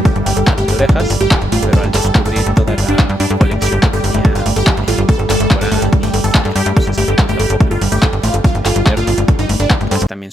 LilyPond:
<<
  \new Staff \with { instrumentName = "Supersaw synth" } { \time 4/4 \key c \dorian \tempo 4 = 143 g'16 r16 g'8 r16 g'8 r8 f'16 r16 g'8 r16 f'16 r16 | a'16 r16 a'8 r16 a'8 r8 f'16 r16 d'8 r16 d'16 r16 | g'16 r16 g'8 r16 g'8 r8 f'16 r16 g'8 r16 f'16 r16 | a'16 r16 a'8 r16 a'8 r8 g'16 r16 a'8 r16 g'16 r16 |
g'16 r16 g'8 r16 g'8 r8 f'16 r16 g'8 r16 f'16 r16 | f'16 r16 f'8 r16 f'8 r8 ees'16 r16 d'8 r16 c'16 r16 | }
  \new Staff \with { instrumentName = "Synth arpeggio sound" } { \time 4/4 \key c \dorian a'16 g16 a16 a'16 r16 a16 a'16 g16 a16 a'16 g16 a16 a'16 g16 a16 a'16 | g16 a16 a'16 g16 a16 a'16 g16 a16 a'16 g16 r16 d'16 a16 r16 g'16 a'16 | g16 a16 a'16 g16 a16 a'16 g16 a16 a'16 g16 a16 a'16 g16 a16 a'16 g16 | a16 a'16 g16 a16 a'16 g16 a16 a'16 g16 a16 a'16 g16 a16 a'16 g16 a16 |
a'16 g16 a16 a'16 g16 a16 a'16 g16 a16 a'16 g16 a16 a'16 g16 a16 a'16 | g16 a16 a'16 g16 a16 a'16 g16 a16 a'16 g16 a16 a'16 g16 a16 a'16 g16 | }
  \new Staff \with { instrumentName = "Ambient pad" } { \clef bass \time 4/4 \key c \dorian g1~ | g1~ | g1~ | g1~ |
g1~ | g1 | }
  \new Staff \with { instrumentName = "Analog synth bass" } { \clef bass \time 4/4 \key c \dorian r16 g,,16 g,,16 g,,16 r16 g,,16 g,,16 g,,16 r16 g,,16 g,,16 g,,16 r16 g,,16 a,,16 g,,16 | r16 g,,16 g,,16 g,,16 r16 g,,16 g,,16 g,,16 r16 g,,16 g,,16 g,,16 r16 g,16 g,16 g,16 | r16 g,,16 g,,16 g,,16 r16 g,,16 g,,16 g,,16 r16 g,,16 g,,16 g,,16 r16 g,,16 a,,16 g,,16 | r16 g,,16 g,,16 g,,16 r16 g,,16 g,,16 g,,16 r16 g,,16 g,,16 g,,16 r16 g,16 g,16 g,16 |
r16 g,,16 g,,16 g,,16 r16 g,,16 g,,16 g,,16 r16 g,,16 g,,16 g,,16 r16 g,,16 a,,16 g,,16 | r16 g,,16 g,,16 g,,16 r16 g,,16 g,,16 g,,16 r16 g,,16 g,,16 g,,16 r16 g,,16 g,16 g,,16 | }
  \new DrumStaff \with { instrumentName = "Drums" } \drummode { \time 4/4 <hh bd>16 hh16 hho16 hh16 <hc hh bd>16 hh16 hho16 hh16 <hh bd>16 hh16 hho16 hh16 <hc hh bd>16 hh16 hho16 hh16 | <hh bd>16 hh16 <hc hho>16 hh16 <hc hh bd>16 hh16 hho16 hh16 <hh bd>16 hh16 hho16 hh16 <hc hh bd>16 hh16 hho16 hh16 | <hh bd>16 hh16 hho16 hh16 <hc hh bd>16 hh16 hho16 hh16 <hh bd>16 hh16 hho16 hh16 <hc hh bd>16 hh16 hho16 hh16 | <hh bd>16 hh16 <hc hho>16 hh16 <hc hh bd>16 hh16 hho16 hh16 <hh bd>16 hh16 hho16 hh16 <hc hh bd>16 hh16 hho16 hh16 |
<hh bd>16 hh16 hho16 hh16 <hc hh bd>16 hh16 hho16 hh16 <hh bd>16 hh16 hho16 hh16 <hc hh bd>16 hh16 hho16 hh16 | <hh bd>16 hh16 <hc hho>16 hh16 <hc hh bd>16 hh16 hho16 hh16 <hh bd>16 hh16 hho16 hh16 <hc hh bd>16 hh16 hho16 hh16 | }
>>